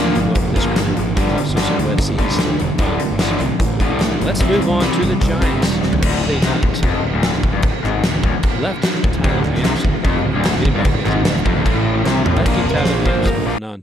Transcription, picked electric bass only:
Already playing: D2
0.16 G1
0.35 F1
0.65 G1
0.98 G#1
1.17 G1
1.49 G1
1.79 D2
1.98 G1
2.29 D2
2.61 E1
2.79 D1
3.11 G1
3.40 C2
3.60 A1
3.89 C2
4.20 G1
4.41 C2
4.70 C2
5.02 G1
5.22 C2
5.53 G1
5.63 E1
5.83 D1
6.03 D1
6.24 D1
6.33 D1
6.43 C2
6.53 muted picked electric bass stroke
6.63 D1
6.73 muted picked electric bass stroke
6.82 F1
7.03 D1
7.13 D1
7.33 D1
7.43 D1
7.54 G1
7.63 D1
7.73 muted picked electric bass stroke
7.84 G#1
8.04 D1
8.14 D1
8.23 D1
9.04 D1
9.25 D1
9.45 D1
9.55 D1
9.66 C2
9.75 muted picked electric bass stroke
9.84 D1
9.94 muted picked electric bass stroke
10.04 F1
10.24 D1
10.36 D1
10.55 D1
10.65 D1
10.75 G1
10.85 D1
10.97 muted picked electric bass stroke
11.07 G#1
11.26 D1
11.36 D1
11.45 F1
11.57 D1
11.65 A1
12.06 C2
12.26 A1
12.46 A#1
12.64 F1
12.85 A#1
13.15 G1
13.45 A#1

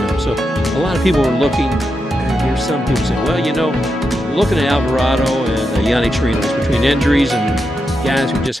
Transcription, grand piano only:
Already playing: A4
0.38 C#5
1.14 D#5
1.24 E5
1.53 G#5
2.11 G#5
2.30 F#5
4.71 E5
4.99 D#5
5.85 E5
6.43 C#5
7.02 B4
7.30 F#5

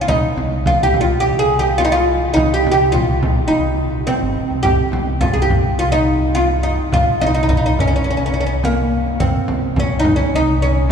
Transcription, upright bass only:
0.08 C2
0.36 C2
1.22 C2
2.36 C2
2.64 C2
3.50 C2
4.21 G1
4.36 A#1
4.50 C2
4.64 C2
4.93 C2
5.78 C2
6.92 C2
7.21 C2
8.07 C2
9.20 C2
9.49 C2
10.34 C2

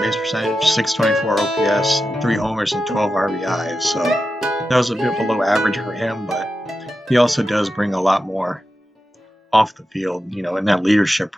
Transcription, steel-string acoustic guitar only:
Already playing: E4
0.05 A2
0.44 A4
0.62 E3
0.99 C#4
1.17 A2 C#4
1.37 E4
1.57 A4
1.75 C#3
2.14 D3
2.32 E3
2.72 G#4
2.89 B3
3.28 E4
3.47 B2 G#4
3.85 G#4
4.04 B3
4.41 G#4
4.60 E3
4.99 G#4
5.18 B3
5.55 E4
5.74 B2 G#4
6.10 G#4
6.29 F#3
6.65 E3
6.86 D3
7.24 F#4
7.43 F#3
7.81 A3
8.00 A2 D4
8.38 D4
8.57 F#3
8.95 D4
9.14 A2 E3 C#4 E4
9.53 A4
9.74 E3
10.10 C#4
10.31 E3
10.68 G#4
10.87 B3
11.27 E4

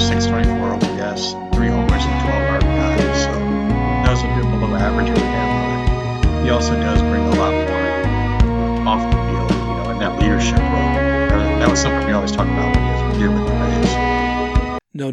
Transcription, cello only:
Already playing: A#3
1.55 A#3
1.91 B3
2.27 C#4
2.63 D#4
2.98 C#4
3.35 G#3
3.72 B3
4.44 G#3
4.81 A#3
5.17 B3
6.25 A#3
7.34 D#4
7.70 C#4
8.05 B3
8.41 A#3
10.23 A#3
10.59 B3
10.96 C#4
11.32 D#4
11.69 C#4
12.07 G#3
12.43 B3
13.16 G#3
13.52 A#3
13.87 B3

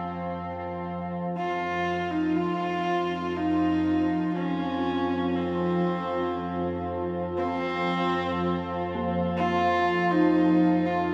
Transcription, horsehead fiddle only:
Already playing: C4
1.36 F4
2.10 D#4
2.37 F4
3.36 D#4
4.35 C#4
5.35 C4
7.37 C4
9.37 F4
10.11 D#4
10.85 F4

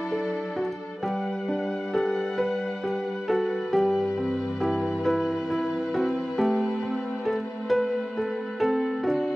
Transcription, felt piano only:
Already playing: E4 D5
0.11 A4
0.56 F#4
1.03 G3 G4
1.48 D4
1.93 G4 A4
2.38 B4
2.83 G4
3.28 F#4 A4
3.73 G3 G4
4.18 C4
4.60 E4 G4
5.05 E4 B4
5.50 E4
5.94 C4 F#4
6.38 A3 G4
6.83 C4
7.25 A4
7.70 B4
8.17 A4
8.60 C4 A4
9.03 D4 F#4

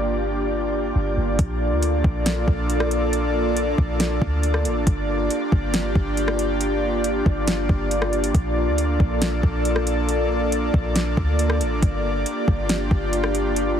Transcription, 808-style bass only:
Already playing: G1
0.95 G1
1.17 G1
1.39 A#1
1.71 D2
2.04 A#1
2.48 A#1
3.78 A#1
4.22 D2
4.65 A1
4.87 G1
5.52 G1
5.95 G1
7.26 G1
7.69 G1
8.35 A#1
8.67 D2
9.00 A#1
9.43 A#1
10.74 A#1
11.17 D2
11.61 A1
11.83 G1
12.48 G1
12.91 G1

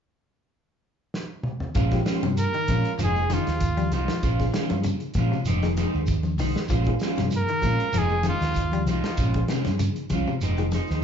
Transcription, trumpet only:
2.39 A#4
3.03 G#4
3.33 F4
3.94 F4
7.37 A#4
7.98 G#4
8.28 F4
8.91 F4

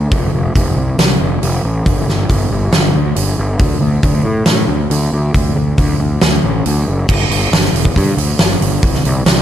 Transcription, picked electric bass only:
0.12 F1
0.33 F1
0.56 F1
0.77 C2
0.98 C2
1.20 F1
1.42 F1
1.64 A1
1.87 G1
2.08 G1
2.29 G1
2.52 G1
2.73 G1
2.95 D2
3.16 G1
3.38 G1
3.60 D2
3.81 D2
4.03 D2
4.24 A2
4.46 A2
4.68 D2
4.90 D2
5.13 D2
5.34 D2
5.56 D2
5.78 D2
6.00 D2
6.22 D2
6.44 A1
6.66 D2
6.88 F#1
7.09 G1
7.30 G1
7.52 G1
7.73 E1
7.97 G2
8.17 D2
8.40 G1
8.61 G1
8.83 C2
9.05 C2
9.26 C2

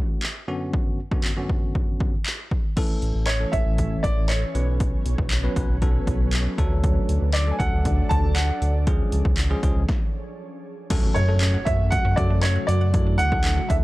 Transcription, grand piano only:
3.26 C#5
3.52 E5
4.03 D5
4.28 C#5
7.33 D5
7.51 G#5
7.59 F#5
8.09 A5
8.35 F#5
11.14 C#5
11.65 E5
11.90 F#5
12.16 D5
12.42 C#5
12.67 D5
13.18 F#5
13.69 E5

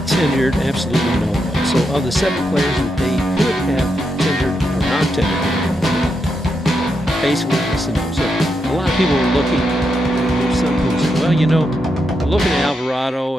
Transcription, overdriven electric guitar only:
0.11 E3 G3 B3
0.33 E3 G3
0.53 E3 G3
0.74 E3 G3
0.94 E3 G3 B3
1.14 E3 G3
1.35 E3 G3
1.55 E3 G3 B3
1.76 E3 G3
1.95 E3 G3
2.15 F#3 C#4 F#4
2.37 F#3 C#4
2.56 F#3 C#4 F#4
2.77 F#3 C#4
2.98 F#3 C#4
3.18 F#3 C#4
3.37 F#3 C#4 F#4
3.58 F#3 C#4
3.78 F#3 C#4
3.99 F#3 C#4
4.20 F#3 C#4 F#4
4.41 F#3 C#4
4.62 F#3 C#4
4.82 F#3 C#4 F#4
5.02 F#3 C#4
5.22 E3 G3 B3
5.43 E3 G3 B3
5.64 E3 G3
5.84 E3 G3 B3
6.04 E3 G3
6.27 E3 G3
6.46 E3 G3
6.66 E3 G3 B3
6.87 E3 G3
7.07 A3 C#4 E4
7.29 A3 C#4
7.50 A3 C#4 E4
7.73 A3 C#4
7.95 A3 C#4
8.18 A3 C#4 E4
8.41 A3 C#4
8.64 A3 C#4
8.86 B2 F#3 B3 D4 F#4
12.38 B2 F#3 B3 D4
12.42 F#4

